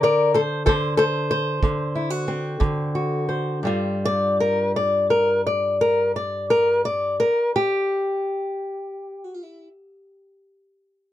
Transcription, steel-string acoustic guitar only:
0.00 0.67 D3 medium
0.00 0.35 A#4 medium
0.00 0.34 D5 medium
0.34 0.40 A4 medium
0.34 0.65 C5 loud
0.66 1.62 D3 medium
0.66 0.71 A4 medium
0.66 0.97 C5 medium
0.97 1.03 A4 medium
0.97 1.29 C5 loud
1.31 2.61 C5 loud
1.63 2.59 D3 medium
1.95 2.10 E4 soft
2.10 2.94 F#4 soft
2.28 3.63 C4 medium
2.60 3.63 D3 medium
2.95 3.59 F#4 soft
3.29 3.59 C5 soft
3.63 7.24 G2 medium
3.63 7.26 G3 medium
3.63 7.28 F4 medium
4.05 4.36 D5 loud
4.40 4.71 A#4 medium
4.76 5.06 D5 medium
5.10 5.40 A#4 medium
5.47 5.76 D5 medium
5.81 6.11 A#4 medium
6.16 6.46 D5 medium
6.50 6.80 A#4 medium
6.85 7.15 D5 medium
7.20 7.50 A#4 medium
7.56 9.19 G4 medium
9.19 9.32 F#4 medium
9.32 9.45 F4 medium
9.45 9.68 E4 medium

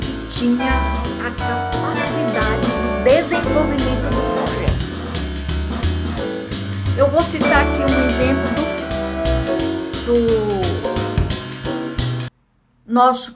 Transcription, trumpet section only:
0.58 1.02 E4 medium
0.58 1.02 B4 medium
0.58 1.02 C#5 medium
0.58 1.02 G5 loud
1.38 1.90 E4 medium
1.38 1.90 A#4 medium
1.38 1.90 D5 medium
1.38 1.90 F#5 medium
1.94 2.03 D4 medium
1.94 2.03 B4 medium
1.94 2.03 C#5 medium
1.94 2.03 A5 loud

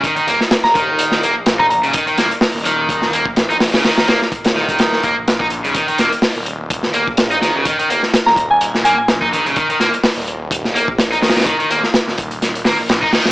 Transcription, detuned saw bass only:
0.27 0.38 D#1 loud
0.64 0.96 D#1 medium
0.99 1.32 D#1 loud
1.36 1.44 A#1 soft
1.46 1.80 A#1 medium
1.83 1.92 D#1 medium
2.17 2.29 D#1 loud
2.54 2.86 D#1 medium
2.89 3.22 D#1 medium
3.25 3.35 A#1 soft
3.37 3.70 A#1 medium
3.74 3.83 D#1 medium
4.08 4.19 D#1 loud
4.45 4.77 D#1 medium
4.80 5.13 D#1 medium
5.16 5.25 A#1 soft
5.27 5.61 A#1 medium
5.64 5.73 D#1 medium
5.99 6.10 D#1 loud
6.36 6.67 D#1 medium
6.70 7.04 D#1 loud
7.07 7.16 A#1 soft
7.18 7.51 A#1 medium
7.55 7.64 D#1 medium
7.89 8.00 D#1 loud
8.26 8.58 D#1 medium
8.61 8.94 D#1 loud
8.98 9.06 A#1 soft
9.08 9.42 A#1 medium
9.45 9.54 D#1 medium
9.80 9.91 D#1 loud
10.17 10.48 D#1 medium
10.51 10.84 D#1 loud
10.88 10.97 A#1 soft
10.99 11.32 A#1 medium
11.35 11.44 D#1 medium
11.70 11.81 D#1 loud
12.07 12.39 D#1 medium
12.41 12.75 D#1 medium
12.78 12.87 A#1 soft
12.89 13.00 A#1 medium
13.26 13.31 A#1 loud

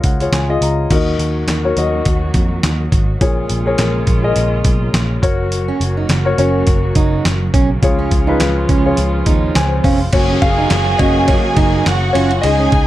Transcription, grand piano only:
0.00 0.93 C#3 medium
0.00 0.20 F4 medium
0.00 0.21 G#4 medium
0.00 0.91 A#4 medium
0.00 0.22 C#5 medium
0.00 0.50 D#5 medium
0.00 0.92 F5 medium
0.04 0.31 F#5 medium
0.20 0.46 F4 medium
0.20 0.46 G#4 medium
0.20 0.46 C#5 medium
0.34 0.60 G#5 medium
0.49 0.86 F4 medium
0.49 0.87 G#4 medium
0.49 0.87 D#5 medium
0.63 0.89 A#5 medium
0.91 1.73 D#3 medium
0.91 1.56 F#4 medium
0.91 1.56 A#4 medium
0.91 1.56 D#5 medium
1.64 1.76 F#4 medium
1.64 1.76 A#4 medium
1.64 1.76 C#5 medium
1.77 2.82 F#4 medium
1.77 2.82 A#4 medium
1.77 2.82 D#5 medium
3.21 4.04 A#2 medium
3.21 3.61 G#4 medium
3.21 3.61 A#4 medium
3.21 3.61 C#5 medium
3.66 4.17 G#4 medium
3.66 4.17 A#4 medium
3.66 4.17 C#5 medium
4.23 5.23 G#4 medium
4.23 5.21 A#4 medium
4.23 5.23 D#5 medium
5.22 6.13 F#4 medium
5.22 6.13 A#4 medium
5.22 6.14 C#5 medium
6.25 6.36 F#4 medium
6.25 6.37 A#4 medium
6.25 6.37 C#5 medium
6.38 7.43 F#4 medium
6.38 7.43 A#4 medium
6.38 7.43 C#5 medium
7.82 8.65 C#3 medium
7.82 8.22 F4 medium
7.82 8.23 G#4 medium
7.82 8.23 C#5 medium
8.27 8.78 F4 medium
8.27 8.78 G#4 medium
8.27 8.79 B4 medium
8.85 9.87 F4 medium
8.85 9.87 G#4 medium
8.85 9.87 C#5 medium
9.56 9.83 G#5 medium
9.85 10.11 F5 medium
10.13 10.53 A#3 medium
10.13 10.53 C#4 soft
10.13 10.41 F#4 medium
10.13 10.43 C#5 medium
10.42 10.96 G#4 medium
10.42 11.01 F5 loud
10.98 11.25 A#3 soft
10.98 11.26 C#4 soft
10.98 11.07 F#4 medium
10.98 11.05 D#5 medium
11.27 11.82 F#4 medium
11.27 11.81 C#5 medium
12.13 12.22 F4 medium
12.13 12.20 C#5 medium
12.41 12.83 G#3 medium
12.41 12.83 C#4 soft
12.41 12.83 D#4 medium
12.41 12.86 G#4 medium
12.41 12.86 D#5 loud

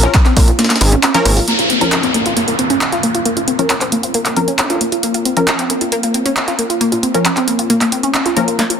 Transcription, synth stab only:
0.03 0.15 F3 medium
0.03 0.15 C#4 medium
0.03 0.15 A#4 medium
1.14 1.24 F3 loud
1.14 1.24 C#4 medium
1.14 1.24 A#4 loud
1.25 1.37 F3 medium
1.25 1.37 C#4 medium
1.25 1.37 A#4 loud
1.81 2.00 F3 medium
1.81 2.00 C#4 medium
1.81 2.00 A#4 loud
3.59 3.70 F3 medium
3.59 3.70 C#4 medium
3.59 3.70 A#4 medium
4.37 4.48 F3 medium
4.37 4.48 C#4 medium
4.37 4.48 A#4 loud
5.37 5.55 F3 medium
5.37 5.55 C#4 medium
5.37 5.55 A#4 loud
7.15 7.26 F3 medium
7.15 7.26 C#4 medium
7.15 7.26 A#4 medium
8.37 8.48 F3 medium
8.37 8.48 C#4 medium
8.37 8.48 A#4 medium

